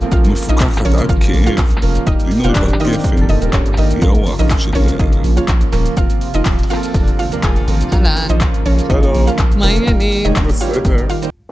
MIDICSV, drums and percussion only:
0, 0, Header, 1, 2, 480
1, 0, Start_track
1, 0, Tempo, 487805
1, 115, Time_signature, 4, 2, 24, 8
1, 11122, End_track
2, 0, Start_track
2, 0, Title_t, "Drums"
2, 4, Note_on_c, 9, 42, 53
2, 4, Note_on_c, 9, 82, 71
2, 102, Note_off_c, 9, 42, 0
2, 102, Note_off_c, 9, 82, 0
2, 114, Note_on_c, 9, 42, 72
2, 114, Note_on_c, 9, 82, 75
2, 115, Note_on_c, 9, 36, 119
2, 212, Note_off_c, 9, 42, 0
2, 212, Note_off_c, 9, 82, 0
2, 213, Note_off_c, 9, 36, 0
2, 241, Note_on_c, 9, 42, 63
2, 241, Note_on_c, 9, 82, 66
2, 339, Note_off_c, 9, 42, 0
2, 339, Note_off_c, 9, 82, 0
2, 355, Note_on_c, 9, 46, 78
2, 355, Note_on_c, 9, 82, 56
2, 453, Note_off_c, 9, 46, 0
2, 453, Note_off_c, 9, 82, 0
2, 479, Note_on_c, 9, 42, 64
2, 479, Note_on_c, 9, 82, 87
2, 578, Note_off_c, 9, 42, 0
2, 578, Note_off_c, 9, 82, 0
2, 592, Note_on_c, 9, 39, 123
2, 595, Note_off_c, 9, 39, 0
2, 595, Note_on_c, 9, 36, 122
2, 595, Note_on_c, 9, 39, 86
2, 596, Note_on_c, 9, 42, 79
2, 596, Note_on_c, 9, 82, 83
2, 693, Note_off_c, 9, 36, 0
2, 694, Note_off_c, 9, 39, 0
2, 694, Note_off_c, 9, 42, 0
2, 694, Note_off_c, 9, 82, 0
2, 724, Note_on_c, 9, 42, 53
2, 724, Note_on_c, 9, 82, 51
2, 822, Note_off_c, 9, 42, 0
2, 822, Note_off_c, 9, 82, 0
2, 835, Note_on_c, 9, 46, 76
2, 835, Note_on_c, 9, 82, 55
2, 933, Note_off_c, 9, 46, 0
2, 933, Note_off_c, 9, 82, 0
2, 964, Note_on_c, 9, 42, 58
2, 964, Note_on_c, 9, 82, 79
2, 1062, Note_off_c, 9, 42, 0
2, 1062, Note_off_c, 9, 82, 0
2, 1074, Note_on_c, 9, 36, 119
2, 1074, Note_on_c, 9, 42, 76
2, 1074, Note_on_c, 9, 82, 74
2, 1172, Note_off_c, 9, 36, 0
2, 1172, Note_off_c, 9, 42, 0
2, 1172, Note_off_c, 9, 82, 0
2, 1203, Note_on_c, 9, 42, 54
2, 1203, Note_on_c, 9, 82, 54
2, 1301, Note_off_c, 9, 42, 0
2, 1301, Note_off_c, 9, 82, 0
2, 1316, Note_on_c, 9, 46, 76
2, 1316, Note_on_c, 9, 82, 55
2, 1414, Note_off_c, 9, 46, 0
2, 1414, Note_off_c, 9, 82, 0
2, 1443, Note_on_c, 9, 42, 53
2, 1443, Note_on_c, 9, 82, 73
2, 1541, Note_off_c, 9, 42, 0
2, 1541, Note_off_c, 9, 82, 0
2, 1552, Note_on_c, 9, 36, 114
2, 1552, Note_on_c, 9, 42, 76
2, 1552, Note_on_c, 9, 82, 79
2, 1555, Note_on_c, 9, 39, 125
2, 1557, Note_off_c, 9, 39, 0
2, 1557, Note_on_c, 9, 39, 79
2, 1651, Note_off_c, 9, 36, 0
2, 1651, Note_off_c, 9, 42, 0
2, 1651, Note_off_c, 9, 82, 0
2, 1655, Note_off_c, 9, 39, 0
2, 1679, Note_on_c, 9, 42, 53
2, 1679, Note_on_c, 9, 82, 55
2, 1778, Note_off_c, 9, 42, 0
2, 1778, Note_off_c, 9, 82, 0
2, 1792, Note_on_c, 9, 46, 89
2, 1792, Note_on_c, 9, 82, 67
2, 1891, Note_off_c, 9, 46, 0
2, 1891, Note_off_c, 9, 82, 0
2, 1921, Note_on_c, 9, 42, 53
2, 1921, Note_on_c, 9, 82, 72
2, 2020, Note_off_c, 9, 42, 0
2, 2020, Note_off_c, 9, 82, 0
2, 2034, Note_on_c, 9, 36, 121
2, 2034, Note_on_c, 9, 42, 78
2, 2034, Note_on_c, 9, 82, 71
2, 2132, Note_off_c, 9, 42, 0
2, 2132, Note_off_c, 9, 82, 0
2, 2133, Note_off_c, 9, 36, 0
2, 2161, Note_on_c, 9, 42, 63
2, 2161, Note_on_c, 9, 82, 63
2, 2259, Note_off_c, 9, 42, 0
2, 2259, Note_off_c, 9, 82, 0
2, 2275, Note_on_c, 9, 46, 78
2, 2275, Note_on_c, 9, 82, 53
2, 2373, Note_off_c, 9, 46, 0
2, 2373, Note_off_c, 9, 82, 0
2, 2399, Note_on_c, 9, 42, 62
2, 2399, Note_on_c, 9, 82, 86
2, 2498, Note_off_c, 9, 42, 0
2, 2498, Note_off_c, 9, 82, 0
2, 2513, Note_on_c, 9, 39, 121
2, 2515, Note_on_c, 9, 36, 119
2, 2516, Note_on_c, 9, 42, 79
2, 2516, Note_on_c, 9, 82, 84
2, 2611, Note_off_c, 9, 39, 0
2, 2613, Note_off_c, 9, 36, 0
2, 2615, Note_off_c, 9, 42, 0
2, 2615, Note_off_c, 9, 82, 0
2, 2643, Note_on_c, 9, 42, 50
2, 2643, Note_on_c, 9, 82, 53
2, 2742, Note_off_c, 9, 42, 0
2, 2742, Note_off_c, 9, 82, 0
2, 2754, Note_on_c, 9, 46, 79
2, 2754, Note_on_c, 9, 82, 53
2, 2853, Note_off_c, 9, 46, 0
2, 2853, Note_off_c, 9, 82, 0
2, 2883, Note_on_c, 9, 42, 60
2, 2883, Note_on_c, 9, 82, 82
2, 2982, Note_off_c, 9, 42, 0
2, 2982, Note_off_c, 9, 82, 0
2, 2993, Note_on_c, 9, 36, 118
2, 2994, Note_on_c, 9, 42, 74
2, 2994, Note_on_c, 9, 82, 74
2, 3092, Note_off_c, 9, 36, 0
2, 3092, Note_off_c, 9, 42, 0
2, 3092, Note_off_c, 9, 82, 0
2, 3122, Note_on_c, 9, 42, 53
2, 3122, Note_on_c, 9, 82, 56
2, 3221, Note_off_c, 9, 42, 0
2, 3221, Note_off_c, 9, 82, 0
2, 3237, Note_on_c, 9, 46, 75
2, 3237, Note_on_c, 9, 82, 52
2, 3335, Note_off_c, 9, 46, 0
2, 3335, Note_off_c, 9, 82, 0
2, 3364, Note_on_c, 9, 42, 51
2, 3364, Note_on_c, 9, 82, 73
2, 3462, Note_off_c, 9, 42, 0
2, 3462, Note_off_c, 9, 82, 0
2, 3473, Note_on_c, 9, 36, 114
2, 3473, Note_on_c, 9, 42, 78
2, 3473, Note_on_c, 9, 82, 77
2, 3476, Note_on_c, 9, 39, 120
2, 3477, Note_off_c, 9, 39, 0
2, 3477, Note_on_c, 9, 39, 80
2, 3571, Note_off_c, 9, 36, 0
2, 3572, Note_off_c, 9, 42, 0
2, 3572, Note_off_c, 9, 82, 0
2, 3576, Note_off_c, 9, 39, 0
2, 3599, Note_on_c, 9, 42, 56
2, 3599, Note_on_c, 9, 82, 56
2, 3698, Note_off_c, 9, 42, 0
2, 3698, Note_off_c, 9, 82, 0
2, 3713, Note_on_c, 9, 46, 88
2, 3713, Note_on_c, 9, 82, 68
2, 3811, Note_off_c, 9, 46, 0
2, 3811, Note_off_c, 9, 82, 0
2, 3843, Note_on_c, 9, 42, 51
2, 3843, Note_on_c, 9, 82, 76
2, 3941, Note_off_c, 9, 42, 0
2, 3941, Note_off_c, 9, 82, 0
2, 3953, Note_on_c, 9, 42, 75
2, 3953, Note_on_c, 9, 82, 74
2, 3955, Note_on_c, 9, 36, 118
2, 4052, Note_off_c, 9, 42, 0
2, 4052, Note_off_c, 9, 82, 0
2, 4053, Note_off_c, 9, 36, 0
2, 4081, Note_on_c, 9, 42, 61
2, 4081, Note_on_c, 9, 82, 63
2, 4179, Note_off_c, 9, 42, 0
2, 4179, Note_off_c, 9, 82, 0
2, 4197, Note_on_c, 9, 46, 77
2, 4197, Note_on_c, 9, 82, 55
2, 4295, Note_off_c, 9, 46, 0
2, 4295, Note_off_c, 9, 82, 0
2, 4322, Note_on_c, 9, 42, 61
2, 4322, Note_on_c, 9, 82, 86
2, 4420, Note_off_c, 9, 42, 0
2, 4420, Note_off_c, 9, 82, 0
2, 4433, Note_on_c, 9, 39, 120
2, 4434, Note_off_c, 9, 39, 0
2, 4434, Note_on_c, 9, 39, 88
2, 4435, Note_on_c, 9, 36, 118
2, 4437, Note_on_c, 9, 42, 85
2, 4437, Note_on_c, 9, 82, 80
2, 4532, Note_off_c, 9, 39, 0
2, 4534, Note_off_c, 9, 36, 0
2, 4535, Note_off_c, 9, 42, 0
2, 4535, Note_off_c, 9, 82, 0
2, 4564, Note_on_c, 9, 42, 51
2, 4564, Note_on_c, 9, 82, 51
2, 4663, Note_off_c, 9, 42, 0
2, 4663, Note_off_c, 9, 82, 0
2, 4676, Note_on_c, 9, 46, 76
2, 4676, Note_on_c, 9, 82, 54
2, 4774, Note_off_c, 9, 46, 0
2, 4774, Note_off_c, 9, 82, 0
2, 4805, Note_on_c, 9, 42, 58
2, 4805, Note_on_c, 9, 82, 83
2, 4903, Note_off_c, 9, 42, 0
2, 4903, Note_off_c, 9, 82, 0
2, 4914, Note_on_c, 9, 36, 127
2, 4915, Note_on_c, 9, 42, 76
2, 4915, Note_on_c, 9, 82, 73
2, 5013, Note_off_c, 9, 36, 0
2, 5013, Note_off_c, 9, 42, 0
2, 5013, Note_off_c, 9, 82, 0
2, 5043, Note_on_c, 9, 42, 51
2, 5043, Note_on_c, 9, 82, 55
2, 5142, Note_off_c, 9, 42, 0
2, 5142, Note_off_c, 9, 82, 0
2, 5158, Note_on_c, 9, 46, 77
2, 5158, Note_on_c, 9, 82, 54
2, 5256, Note_off_c, 9, 46, 0
2, 5256, Note_off_c, 9, 82, 0
2, 5285, Note_on_c, 9, 42, 51
2, 5285, Note_on_c, 9, 82, 73
2, 5383, Note_off_c, 9, 42, 0
2, 5383, Note_off_c, 9, 82, 0
2, 5393, Note_on_c, 9, 36, 114
2, 5393, Note_on_c, 9, 42, 81
2, 5393, Note_on_c, 9, 82, 80
2, 5396, Note_on_c, 9, 39, 121
2, 5398, Note_off_c, 9, 39, 0
2, 5398, Note_on_c, 9, 39, 77
2, 5492, Note_off_c, 9, 36, 0
2, 5492, Note_off_c, 9, 42, 0
2, 5492, Note_off_c, 9, 82, 0
2, 5496, Note_off_c, 9, 39, 0
2, 5520, Note_on_c, 9, 42, 57
2, 5520, Note_on_c, 9, 82, 55
2, 5618, Note_off_c, 9, 42, 0
2, 5618, Note_off_c, 9, 82, 0
2, 5633, Note_on_c, 9, 46, 88
2, 5633, Note_on_c, 9, 82, 66
2, 5732, Note_off_c, 9, 46, 0
2, 5732, Note_off_c, 9, 82, 0
2, 5763, Note_on_c, 9, 42, 53
2, 5763, Note_on_c, 9, 82, 74
2, 5861, Note_off_c, 9, 42, 0
2, 5861, Note_off_c, 9, 82, 0
2, 5873, Note_on_c, 9, 42, 70
2, 5873, Note_on_c, 9, 82, 78
2, 5874, Note_on_c, 9, 36, 124
2, 5972, Note_off_c, 9, 42, 0
2, 5972, Note_off_c, 9, 82, 0
2, 5973, Note_off_c, 9, 36, 0
2, 6000, Note_on_c, 9, 42, 66
2, 6000, Note_on_c, 9, 82, 61
2, 6098, Note_off_c, 9, 42, 0
2, 6098, Note_off_c, 9, 82, 0
2, 6114, Note_on_c, 9, 46, 74
2, 6114, Note_on_c, 9, 82, 57
2, 6212, Note_off_c, 9, 46, 0
2, 6212, Note_off_c, 9, 82, 0
2, 6238, Note_on_c, 9, 42, 65
2, 6238, Note_on_c, 9, 82, 87
2, 6336, Note_off_c, 9, 42, 0
2, 6336, Note_off_c, 9, 82, 0
2, 6351, Note_on_c, 9, 39, 118
2, 6354, Note_off_c, 9, 39, 0
2, 6354, Note_on_c, 9, 36, 120
2, 6354, Note_on_c, 9, 39, 86
2, 6354, Note_on_c, 9, 42, 81
2, 6354, Note_on_c, 9, 82, 84
2, 6452, Note_off_c, 9, 36, 0
2, 6452, Note_off_c, 9, 39, 0
2, 6453, Note_off_c, 9, 42, 0
2, 6453, Note_off_c, 9, 82, 0
2, 6483, Note_on_c, 9, 42, 52
2, 6483, Note_on_c, 9, 82, 52
2, 6581, Note_off_c, 9, 42, 0
2, 6581, Note_off_c, 9, 82, 0
2, 6593, Note_on_c, 9, 46, 76
2, 6593, Note_on_c, 9, 82, 56
2, 6692, Note_off_c, 9, 46, 0
2, 6692, Note_off_c, 9, 82, 0
2, 6722, Note_on_c, 9, 42, 57
2, 6722, Note_on_c, 9, 82, 83
2, 6821, Note_off_c, 9, 42, 0
2, 6821, Note_off_c, 9, 82, 0
2, 6833, Note_on_c, 9, 36, 125
2, 6834, Note_on_c, 9, 42, 77
2, 6834, Note_on_c, 9, 82, 74
2, 6931, Note_off_c, 9, 36, 0
2, 6932, Note_off_c, 9, 42, 0
2, 6932, Note_off_c, 9, 82, 0
2, 6963, Note_on_c, 9, 42, 55
2, 6963, Note_on_c, 9, 82, 56
2, 7062, Note_off_c, 9, 42, 0
2, 7062, Note_off_c, 9, 82, 0
2, 7077, Note_on_c, 9, 46, 77
2, 7077, Note_on_c, 9, 82, 55
2, 7175, Note_off_c, 9, 46, 0
2, 7175, Note_off_c, 9, 82, 0
2, 7204, Note_on_c, 9, 42, 52
2, 7204, Note_on_c, 9, 82, 71
2, 7302, Note_off_c, 9, 42, 0
2, 7302, Note_off_c, 9, 82, 0
2, 7313, Note_on_c, 9, 36, 108
2, 7314, Note_on_c, 9, 42, 75
2, 7314, Note_on_c, 9, 82, 76
2, 7316, Note_on_c, 9, 39, 118
2, 7411, Note_off_c, 9, 36, 0
2, 7412, Note_off_c, 9, 42, 0
2, 7412, Note_off_c, 9, 82, 0
2, 7415, Note_off_c, 9, 39, 0
2, 7441, Note_on_c, 9, 42, 53
2, 7441, Note_on_c, 9, 82, 56
2, 7539, Note_off_c, 9, 42, 0
2, 7539, Note_off_c, 9, 82, 0
2, 7555, Note_on_c, 9, 46, 96
2, 7555, Note_on_c, 9, 82, 64
2, 7653, Note_off_c, 9, 46, 0
2, 7653, Note_off_c, 9, 82, 0
2, 7683, Note_on_c, 9, 42, 55
2, 7683, Note_on_c, 9, 82, 75
2, 7782, Note_off_c, 9, 42, 0
2, 7782, Note_off_c, 9, 82, 0
2, 7794, Note_on_c, 9, 42, 75
2, 7794, Note_on_c, 9, 82, 75
2, 7795, Note_on_c, 9, 36, 121
2, 7892, Note_off_c, 9, 42, 0
2, 7892, Note_off_c, 9, 82, 0
2, 7893, Note_off_c, 9, 36, 0
2, 7921, Note_on_c, 9, 42, 64
2, 7921, Note_on_c, 9, 82, 62
2, 8020, Note_off_c, 9, 42, 0
2, 8020, Note_off_c, 9, 82, 0
2, 8036, Note_on_c, 9, 46, 75
2, 8036, Note_on_c, 9, 82, 55
2, 8134, Note_off_c, 9, 46, 0
2, 8134, Note_off_c, 9, 82, 0
2, 8161, Note_on_c, 9, 42, 59
2, 8161, Note_on_c, 9, 82, 85
2, 8259, Note_off_c, 9, 42, 0
2, 8259, Note_off_c, 9, 82, 0
2, 8274, Note_on_c, 9, 39, 126
2, 8276, Note_on_c, 9, 36, 123
2, 8278, Note_on_c, 9, 42, 79
2, 8278, Note_on_c, 9, 82, 79
2, 8373, Note_off_c, 9, 39, 0
2, 8374, Note_off_c, 9, 36, 0
2, 8376, Note_off_c, 9, 42, 0
2, 8376, Note_off_c, 9, 82, 0
2, 8406, Note_on_c, 9, 42, 53
2, 8406, Note_on_c, 9, 82, 51
2, 8504, Note_off_c, 9, 42, 0
2, 8504, Note_off_c, 9, 82, 0
2, 8518, Note_on_c, 9, 46, 76
2, 8518, Note_on_c, 9, 82, 55
2, 8616, Note_off_c, 9, 46, 0
2, 8616, Note_off_c, 9, 82, 0
2, 8646, Note_on_c, 9, 42, 58
2, 8646, Note_on_c, 9, 82, 80
2, 8745, Note_off_c, 9, 42, 0
2, 8745, Note_off_c, 9, 82, 0
2, 8755, Note_on_c, 9, 36, 121
2, 8757, Note_on_c, 9, 42, 74
2, 8757, Note_on_c, 9, 82, 73
2, 8853, Note_off_c, 9, 36, 0
2, 8855, Note_off_c, 9, 42, 0
2, 8855, Note_off_c, 9, 82, 0
2, 8885, Note_on_c, 9, 42, 54
2, 8885, Note_on_c, 9, 82, 51
2, 8983, Note_off_c, 9, 42, 0
2, 8983, Note_off_c, 9, 82, 0
2, 8999, Note_on_c, 9, 46, 75
2, 8999, Note_on_c, 9, 82, 53
2, 9097, Note_off_c, 9, 46, 0
2, 9097, Note_off_c, 9, 82, 0
2, 9127, Note_on_c, 9, 42, 50
2, 9127, Note_on_c, 9, 82, 72
2, 9225, Note_off_c, 9, 42, 0
2, 9225, Note_off_c, 9, 82, 0
2, 9234, Note_on_c, 9, 36, 117
2, 9235, Note_on_c, 9, 42, 76
2, 9235, Note_on_c, 9, 82, 74
2, 9238, Note_on_c, 9, 39, 119
2, 9333, Note_off_c, 9, 36, 0
2, 9334, Note_off_c, 9, 42, 0
2, 9334, Note_off_c, 9, 82, 0
2, 9336, Note_off_c, 9, 39, 0
2, 9363, Note_on_c, 9, 42, 54
2, 9363, Note_on_c, 9, 82, 55
2, 9462, Note_off_c, 9, 42, 0
2, 9462, Note_off_c, 9, 82, 0
2, 9477, Note_on_c, 9, 46, 93
2, 9477, Note_on_c, 9, 82, 66
2, 9575, Note_off_c, 9, 46, 0
2, 9575, Note_off_c, 9, 82, 0
2, 9606, Note_on_c, 9, 42, 54
2, 9606, Note_on_c, 9, 82, 74
2, 9704, Note_off_c, 9, 42, 0
2, 9704, Note_off_c, 9, 82, 0
2, 9716, Note_on_c, 9, 36, 121
2, 9717, Note_on_c, 9, 42, 76
2, 9717, Note_on_c, 9, 82, 74
2, 9815, Note_off_c, 9, 36, 0
2, 9815, Note_off_c, 9, 42, 0
2, 9815, Note_off_c, 9, 82, 0
2, 9843, Note_on_c, 9, 42, 64
2, 9843, Note_on_c, 9, 82, 60
2, 9942, Note_off_c, 9, 42, 0
2, 9942, Note_off_c, 9, 82, 0
2, 9960, Note_on_c, 9, 46, 78
2, 9960, Note_on_c, 9, 82, 55
2, 10058, Note_off_c, 9, 46, 0
2, 10058, Note_off_c, 9, 82, 0
2, 10084, Note_on_c, 9, 42, 61
2, 10084, Note_on_c, 9, 82, 85
2, 10183, Note_off_c, 9, 42, 0
2, 10183, Note_off_c, 9, 82, 0
2, 10195, Note_on_c, 9, 39, 117
2, 10197, Note_on_c, 9, 36, 122
2, 10199, Note_on_c, 9, 42, 81
2, 10199, Note_on_c, 9, 82, 80
2, 10294, Note_off_c, 9, 39, 0
2, 10295, Note_off_c, 9, 36, 0
2, 10297, Note_off_c, 9, 42, 0
2, 10297, Note_off_c, 9, 82, 0
2, 10326, Note_on_c, 9, 42, 53
2, 10326, Note_on_c, 9, 82, 53
2, 10424, Note_off_c, 9, 42, 0
2, 10424, Note_off_c, 9, 82, 0
2, 10436, Note_on_c, 9, 46, 74
2, 10436, Note_on_c, 9, 82, 54
2, 10534, Note_off_c, 9, 46, 0
2, 10534, Note_off_c, 9, 82, 0
2, 10564, Note_on_c, 9, 42, 59
2, 10564, Note_on_c, 9, 82, 85
2, 10663, Note_off_c, 9, 42, 0
2, 10663, Note_off_c, 9, 82, 0
2, 10675, Note_on_c, 9, 36, 123
2, 10675, Note_on_c, 9, 42, 73
2, 10675, Note_on_c, 9, 82, 70
2, 10773, Note_off_c, 9, 36, 0
2, 10774, Note_off_c, 9, 42, 0
2, 10774, Note_off_c, 9, 82, 0
2, 10805, Note_on_c, 9, 42, 54
2, 10805, Note_on_c, 9, 82, 54
2, 10903, Note_off_c, 9, 42, 0
2, 10903, Note_off_c, 9, 82, 0
2, 10918, Note_on_c, 9, 46, 75
2, 10918, Note_on_c, 9, 82, 53
2, 11017, Note_off_c, 9, 46, 0
2, 11017, Note_off_c, 9, 82, 0
2, 11045, Note_on_c, 9, 42, 53
2, 11045, Note_on_c, 9, 82, 71
2, 11122, Note_off_c, 9, 42, 0
2, 11122, Note_off_c, 9, 82, 0
2, 11122, End_track
0, 0, End_of_file